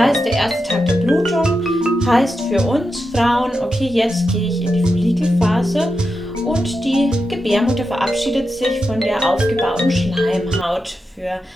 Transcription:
0.00 0.14 D5 medium
0.00 0.50 F5 medium
0.13 0.51 C4 medium
0.13 0.33 C5 loud
0.13 0.70 E5 medium
0.13 shekere medium
0.32 0.52 E5 medium
0.32 shekere medium
0.51 0.68 D5 medium
0.69 1.07 F3 medium
0.69 0.89 C5 medium
0.69 shekere medium
0.88 1.06 A#4 medium
0.88 shekere medium
1.07 1.64 G4 medium
1.07 1.27 A4 medium
1.25 1.62 F4 medium
1.25 1.45 G4 medium
1.25 shekere medium
1.44 1.63 F4 medium
1.44 shekere medium
1.63 1.84 E4 medium
1.63 2.01 F4 medium
1.81 2.20 A#3 medium
1.81 shekere medium
1.86 2.37 F4 medium
2.01 shekere medium
2.20 2.77 E5 medium
2.38 2.77 A#3 medium
2.38 2.96 D5 medium
2.38 shekere medium
2.58 shekere medium
2.95 3.33 C4 medium
2.95 shekere medium
3.15 shekere medium
3.33 3.90 D5 medium
3.52 3.90 C5 medium
3.52 shekere medium
3.72 shekere medium
4.09 4.47 F3 medium
4.09 shekere medium
4.28 4.66 F3 medium
4.28 shekere medium
4.47 5.04 A#4 medium
4.66 5.04 F3 medium
4.66 5.23 A4 medium
4.66 5.23 D5 medium
4.66 shekere medium
4.84 5.22 F4 medium
4.84 shekere medium
5.22 5.60 F3 medium
5.22 5.79 C5 medium
5.22 shekere medium
5.41 5.79 F4 medium
5.41 5.79 A4 medium
5.41 shekere medium
5.59 6.17 G4 medium
5.78 6.15 F4 medium
5.78 5.98 A4 medium
5.78 shekere medium
5.99 6.37 F4 medium
5.99 6.36 A4 medium
5.99 shekere medium
6.16 6.55 F4 medium
6.35 6.73 A#3 medium
6.35 6.75 A4 medium
6.35 shekere medium
6.55 6.93 A#3 medium
6.55 shekere medium
6.73 7.30 E5 medium
6.93 7.31 A#3 medium
6.93 7.50 G5 medium
6.93 shekere medium
7.12 7.50 A#4 medium
7.12 shekere medium
7.49 7.87 A#3 medium
7.49 8.06 F5 medium
7.49 shekere medium
7.69 8.07 A#4 medium
7.69 8.24 D5 medium
7.69 shekere medium
7.86 8.44 C5 medium
8.06 8.42 A#4 medium
8.06 8.42 D5 loud
8.06 shekere medium
8.26 8.63 A#4 medium
8.26 8.62 D5 medium
8.43 8.81 A#4 medium
8.62 9.01 C4 medium
8.62 9.03 C5 loud
8.62 9.01 D5 medium
8.62 shekere medium
8.82 shekere medium
9.00 9.57 C5 medium
9.00 9.21 D5 loud
9.18 9.57 C4 medium
9.18 9.39 C5 loud
9.18 shekere medium
9.39 9.59 A4 medium
9.39 shekere medium
9.57 9.78 A#4 medium
9.57 9.95 F5 medium
9.76 10.14 F3 medium
9.76 10.17 C5 medium
9.76 shekere medium
9.95 shekere medium
10.17 10.55 A4 medium
10.33 10.61 F4 medium
10.33 shekere medium
10.52 10.61 G4 medium
10.52 shekere medium

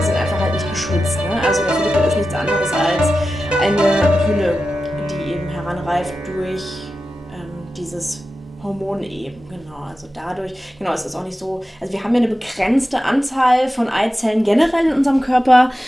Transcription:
0.00 1.38 D2 medium
0.00 1.83 C#3 medium
0.00 0.47 D3 medium
0.00 0.61 D#4 medium
0.00 0.12 D5 soft
0.11 0.24 D5 soft
0.11 tabla ge medium
0.25 0.37 D5 soft
0.38 0.51 D5 soft
0.38 tabla tin medium
0.38 tabla ge medium
0.47 0.93 D3 medium
0.53 0.65 D5 soft
0.64 0.90 D5 soft
0.64 tabla na medium
0.77 tabla ke medium
0.89 2.28 D3 medium
0.89 1.03 D5 soft
0.89 tabla tin medium
0.89 tabla ge medium
1.04 1.17 D5 soft
1.16 1.29 D5 soft
1.16 tabla na medium
1.30 1.54 D5 soft
1.38 3.17 D2 medium
1.43 1.70 B4 loud
1.43 tabla te medium
1.56 1.81 D5 soft
1.68 1.93 D#4 loud
1.68 tabla na medium
1.82 3.63 C#3 medium
1.82 2.06 D5 soft
1.94 2.19 D4 medium
1.94 tabla na loud
1.94 tabla ge medium
2.09 2.33 D5 soft
2.28 2.73 D3 medium
2.35 2.59 D5 soft
2.47 2.71 B4 loud
2.47 tabla te medium
2.62 2.85 D5 soft
2.73 4.46 D3 medium
2.73 2.98 D#4 loud
2.73 tabla na medium
2.88 3.11 D5 soft
2.99 3.23 D4 medium
2.99 tabla na loud
2.99 tabla ge loud
3.18 5.36 D2 medium
3.26 3.38 D5 soft
3.39 3.63 D5 soft
3.50 3.75 B4 loud
3.50 tabla te medium
3.63 4.02 C#3 medium
3.63 3.88 D5 soft
3.76 4.03 D#4 loud
3.76 tabla na medium
3.90 4.14 D5 soft
4.02 5.81 C#3 medium
4.02 7.24 D4 medium
4.02 tabla na loud
4.02 tabla ge loud
4.46 4.92 D3 medium
4.92 12.07 D3 medium
5.36 12.51 D2 medium
5.81 12.96 C#3 medium

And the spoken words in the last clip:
die sind einfach halt nicht geschützt. Ne? Also der Follikel ist nichts anderes als eine Hülle, die eben heranreift durch ähm, dieses Hormone eben, genau. Also dadurch, genau, es ist auch nicht so, also wir haben ja eine begrenzte Anzahl von Eizellen generell in unserem Körper.